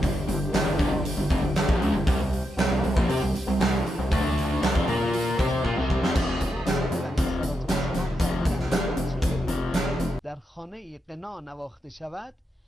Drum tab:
CC |----------------|----------------|----------------|x---------------|
HH |o-o-o-o-o-o-o-o-|o-o-o-o-o-o-o-o-|o-o-o-o-o-o-----|--x-x-x-x-x-x-x-|
SD |----o-------o---|----o-------o---|----o----------o|----o-------o-o-|
BD |o-----o---o--o--|o------o--------|o----o----o-o-o-|o-o-----o-------|

CC |----------------|
HH |x-x-x-x-x-x-x-x-|
SD |---oo-------o---|
BD |o-o-----o-------|